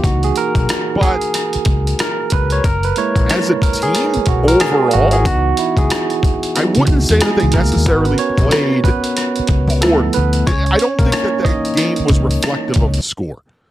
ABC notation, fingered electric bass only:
X:1
M:4/4
L:1/16
Q:"Swing 16ths" 1/4=92
K:C#dor
V:1 name="Fingered electric bass" clef=bass
C,,2 z B,,, z6 C,,2 z2 C,,2 | F,,,2 z A,,, z6 B,,,2 z2 G,,,2 | C,,2 z C,, z4 z C, C,, E,, z C,, C,, D,, | G,,,2 z B,,, z6 C,,2 =D,,2 D,,2 |
C,,2 z B,,, z6 C,,2 z2 C,,2 |]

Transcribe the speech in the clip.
But as a team overall, I wouldn't say that they necessarily played poorly. I don't think that that game was reflective of the score.